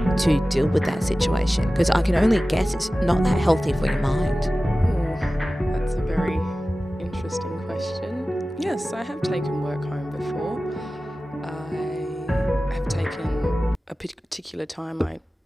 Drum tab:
CC |--------------------------------|--------------------------------|--------------------------------|--------------------------------|
HH |x-x---x-x---x-x-x-x-x-x-xxxxx-x-|x-x---x-x---o-x-x-x-x-x-xxxxx-x-|x-x---x-x---x-x-x-x-x-x-xxxxx-x-|x-x---x-x---o-x-x-x-x-x-x---x---|
CP |----------------x---------------|------------x---x---------------|----------------x---------------|------------x---x---------------|

CC |--------------------------------|--------------------------------|--------------------------------|--------------------------------|
HH |--------------------------------|--------------------------------|--------------------------------|--------------------------------|
CP |--------------------------------|--------------------------------|--------------------------------|--------------------------------|

CC |x-------------------------------|
HH |x-x---x-x---x-x-x-x-x-x-xxxxx---|
CP |----------------x---------------|